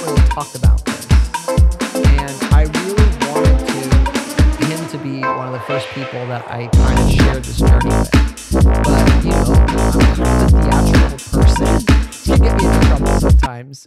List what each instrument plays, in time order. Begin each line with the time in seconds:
Already playing: riser
0.07 synth stab C4 E4 A4 C5, shaker
0.17 kick, snare, closed hi-hat, shaker
0.31 closed hi-hat, high woodblock, shaker
0.40 open hi-hat
0.55 shaker
0.64 kick, closed hi-hat, shaker
0.78 closed hi-hat, shaker
0.87 snare, open hi-hat
1.02 shaker
1.11 kick, snare, closed hi-hat, shaker
1.25 closed hi-hat, shaker
1.34 open hi-hat, high woodblock
1.48 synth stab C4 E4 A4 C5, shaker
1.58 kick, closed hi-hat, shaker
1.71 closed hi-hat, shaker
1.81 snare, open hi-hat
1.95 synth stab C4 E4 A4 C5, shaker
2.04 kick, snare, closed hi-hat, shaker
2.18 closed hi-hat, high woodblock, shaker
2.28 open hi-hat
2.42 snare, shaker
2.51 kick, closed hi-hat, shaker
2.65 closed hi-hat, shaker
2.75 snare, open hi-hat
2.89 closed hi-hat, shaker
2.98 kick, snare, closed hi-hat, shaker
3.12 closed hi-hat, shaker
3.22 snare, open hi-hat, high woodblock
3.35 synth stab C4 E4 A4 C5, shaker
3.45 kick, snare, closed hi-hat, shaker
3.59 closed hi-hat, shaker
3.69 snare, open hi-hat
3.83 shaker
3.92 kick, snare, closed hi-hat, shaker
4.06 closed hi-hat, high woodblock, shaker
4.15 snare, open hi-hat
4.30 shaker
4.39 kick, snare, closed hi-hat, shaker
4.53 closed hi-hat, shaker
4.62 snare, open hi-hat
4.77 shaker
4.86 noise sweep
5.23 synth stab C4 E4 A4 C5
5.70 synth stab C4 E4 A4 C5
6.73 fm bass A1, kick, closed hi-hat, crash, impact, shaker
6.87 closed hi-hat, shaker
6.97 open hi-hat, high woodblock
7.11 shaker
7.20 fm bass C2, kick, snare, closed hi-hat, shaker
7.34 closed hi-hat, shaker
7.44 open hi-hat
7.57 fm bass A1, shaker
7.67 kick, closed hi-hat, shaker
7.81 fm bass A1, closed hi-hat, high woodblock, shaker
7.90 open hi-hat
8.05 shaker
8.14 kick, snare, closed hi-hat, shaker
8.28 closed hi-hat, shaker
8.37 open hi-hat
8.51 fm bass C2, shaker
8.61 fm bass A1, kick, closed hi-hat, shaker
8.75 closed hi-hat, shaker
8.84 fm bass A1, open hi-hat, high woodblock
8.98 snare, shaker
9.07 kick, snare, closed hi-hat, shaker
9.21 fm bass G1, closed hi-hat, shaker
9.31 open hi-hat
9.45 fm bass A1, shaker
9.54 kick, closed hi-hat, shaker
9.68 fm bass A1, snare, closed hi-hat, high woodblock, shaker
9.78 open hi-hat
9.92 fm bass A1, shaker
10.01 kick, snare, closed hi-hat, shaker
10.15 fm bass B1, closed hi-hat, shaker
10.25 open hi-hat
10.39 shaker
10.48 fm bass A1, kick, closed hi-hat, shaker
10.62 closed hi-hat, shaker
10.72 open hi-hat, high woodblock
10.86 shaker
10.95 fm bass C2, kick, snare, closed hi-hat, shaker
11.09 closed hi-hat, shaker
11.19 open hi-hat
11.32 fm bass A1, shaker
11.42 kick, closed hi-hat, shaker
11.56 fm bass A1, closed hi-hat, high woodblock, shaker
11.65 open hi-hat
11.80 shaker
11.89 kick, snare, closed hi-hat, shaker
12.03 closed hi-hat, shaker
12.12 open hi-hat
12.26 fm bass C2, shaker
12.36 fm bass A1, kick, closed hi-hat, shaker
12.50 closed hi-hat, shaker
12.59 fm bass A1, open hi-hat, high woodblock
12.73 snare, shaker
12.82 kick, snare, closed hi-hat, shaker
12.96 fm bass G1, closed hi-hat, shaker
13.06 open hi-hat
13.20 fm bass A1, shaker
13.29 kick, closed hi-hat, shaker
13.43 snare, closed hi-hat, high woodblock